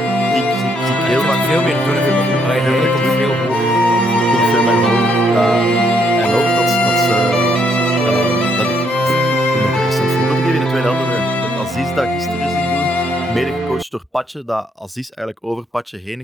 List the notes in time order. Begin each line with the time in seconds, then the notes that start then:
Already playing: B2 F4 F5
0.07 G3
0.30 D3
0.53 G3
0.75 C3 E4 E5
0.98 E3
1.20 G3
1.43 E3
1.64 C3 D4 D5
1.87 E3
2.09 G3
2.33 E3
2.54 C3 C4 C5
2.78 E3
3.03 G3
3.28 E3
3.50 A#2 D3 A#4 A#5
3.75 F3
3.98 G3
4.20 F3
4.42 D3
4.65 F3
4.84 G3 G4 G5
5.08 F3
5.28 D3 F4 F5
5.53 F3
5.76 G3
6.00 F3
6.23 B2 D3 F5 F6
6.46 F3
6.69 G3
6.90 F3
7.12 D3
7.32 F3 D5 D6
7.55 G3 E5 E6
7.78 F3
7.97 D3 D5 D6
8.22 F3
8.41 G3 E5 E6
8.64 F3 D5 D6
8.86 C3 C5 C6
9.09 E3
9.32 C3
9.55 E3
9.73 C3 A4 A5
9.99 F3
10.21 C3
10.45 F3
10.65 C3 E4 E5
10.92 E3
11.17 G3
11.44 A#3
11.69 F2 C3 F4 F5
11.99 F3
12.27 A3
12.54 F3
12.80 C3
13.34 D3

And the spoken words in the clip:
Zie ik, zie ik, zie ik Ja, heel ik vaak veel meer durf. veel- veel- Brian veel Heijnen komt terug. veel hoger dan vorig komt jaar. veel meer hoger. Ehm, en ook dat, dat ze, ehm, dat heb ik, om nog een recent voorbeeld te geven, in de tweede helft heb ik, heb ik Aziz dat gisteren zien doen, mede gecoacht door Patje, dat Aziz eigenlijk over Patje heen